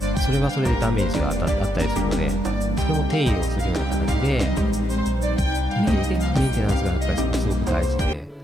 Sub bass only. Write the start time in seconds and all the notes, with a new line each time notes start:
Already playing: G1
0.17 G1
0.65 G1
1.15 F1
1.47 G1
1.96 F1
2.45 G1
2.78 C2
3.26 A#1
3.76 C2
4.08 C2
4.57 A1
5.06 A#1
5.38 C2
5.87 C2
6.36 A#1
6.69 C2
7.18 A#1
7.67 C2
7.99 G1